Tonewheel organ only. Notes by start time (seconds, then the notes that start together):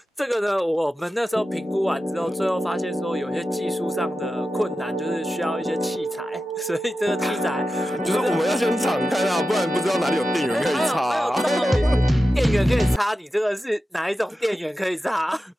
1.35 F#3 B3 D4 A4
2.27 F#3 B3 D4 A4
4.21 F#3 B3 D4 A4
4.77 F#3 B3 D4 A4
5.65 F#3 B3 D4 B4
7.07 F#3 B3 D4 A4
7.99 F#3 B3 D4
8.03 A4
9.93 F#3 B3 D4 A4
10.49 F#3 B3 D4 A4
10.65 F#3 B3 D4 A4
11.36 F#3 B3 D4 B4
12.78 F#3 B3 D4 A4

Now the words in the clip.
这个呢，我们那时候评估完之后，最后发现说有些技术上的困难，就是需要一些器材，所以这个器材就是我们要先敞开啊，不然不知道哪里有电源可以插。电源可以插，你这个是哪一种电源可以插？